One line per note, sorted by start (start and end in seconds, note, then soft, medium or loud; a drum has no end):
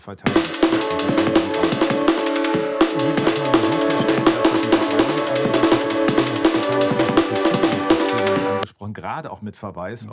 0.26 1.33 D4 loud
0.26 1.33 E4 medium
0.26 1.33 A4 medium
0.26 1.33 C#5 loud
0.26 kick loud
0.26 ride medium
0.36 snare medium
0.45 ride medium
0.54 ride soft
0.63 snare loud
0.63 ride medium
0.72 snare medium
0.81 ride medium
0.91 ride soft
0.99 ride medium
1.09 kick medium
1.17 snare soft
1.17 ride medium
1.27 kick medium
1.35 1.70 D4 loud
1.35 1.70 E4 medium
1.35 1.70 A4 medium
1.35 1.70 C#5 loud
1.35 snare loud
1.35 ride medium
1.54 ride medium
1.63 snare soft
1.72 2.79 D4 loud
1.72 2.79 E4 loud
1.72 2.79 A4 medium
1.72 2.79 C#5 loud
1.72 kick loud
1.72 ride medium
1.81 snare soft
1.90 kick medium
1.90 ride medium
2.08 snare loud
2.08 ride medium
2.18 snare soft
2.26 ride medium
2.36 ride soft
2.44 ride medium
2.54 kick medium
2.81 3.15 D4 loud
2.81 3.15 E4 medium
2.81 3.15 A4 medium
2.81 3.15 C#5 loud
2.81 snare loud
2.81 ride medium
2.90 ride soft
2.99 ride medium
3.17 4.25 D4 loud
3.17 4.25 E4 medium
3.17 4.25 A4 medium
3.17 4.25 C#5 loud
3.17 kick loud
3.17 ride medium
3.27 snare medium
3.36 ride medium
3.45 ride soft
3.54 snare loud
3.54 ride medium
3.63 snare medium
3.72 ride medium
3.81 ride soft
3.90 ride medium
4.00 kick medium
4.08 snare soft
4.08 ride medium
4.18 kick medium
4.27 4.61 D4 loud
4.27 4.61 E4 medium
4.27 4.61 A4 medium
4.27 4.61 C#5 loud
4.27 snare loud
4.27 ride medium
4.45 snare loud
4.45 ride medium
4.54 snare soft
4.63 5.52 D4 loud
4.63 5.52 E4 medium
4.63 5.52 A4 loud
4.63 5.52 C#5 loud
4.63 ride medium
4.72 snare loud
4.72 ride medium
4.81 snare soft
4.90 ride medium
4.99 snare loud
4.99 ride medium
5.09 snare soft
5.17 ride medium
5.27 ride soft
5.35 ride medium
5.45 kick medium
5.54 5.79 D4 medium
5.54 5.79 E4 medium
5.54 5.79 A4 medium
5.54 5.79 C#5 loud
5.54 snare soft
5.54 ride medium
5.63 snare medium
5.72 snare loud
5.72 ride medium
5.81 5.89 D4 medium
5.81 5.88 E4 medium
5.81 5.88 A4 medium
5.81 5.89 C#5 medium
5.81 ride soft
5.90 6.06 D4 medium
5.90 6.06 E4 medium
5.90 6.06 A4 medium
5.90 6.06 C#5 medium
5.90 ride medium
6.08 7.15 D4 loud
6.08 7.16 G4 medium
6.08 7.16 B4 loud
6.08 7.16 D5 loud
6.08 kick loud
6.08 ride medium
6.18 snare medium
6.26 ride medium
6.36 ride soft
6.45 snare loud
6.45 ride medium
6.54 snare medium
6.63 ride medium
6.72 ride soft
6.81 ride medium
6.90 kick medium
6.99 snare soft
6.99 ride medium
7.09 kick medium
7.17 7.52 D4 loud
7.17 7.52 G4 medium
7.17 7.52 B4 medium
7.17 7.52 D5 loud
7.17 snare loud
7.17 ride medium
7.35 ride medium
7.45 snare soft
7.54 8.61 D4 loud
7.54 8.61 G4 medium
7.54 8.61 B4 medium
7.54 8.61 D5 loud
7.54 kick loud
7.54 ride medium
7.63 snare medium
7.72 kick medium
7.72 ride medium
7.90 snare loud
7.90 ride medium
8.00 snare soft
8.09 ride medium
8.18 ride soft
8.27 ride medium
8.36 kick medium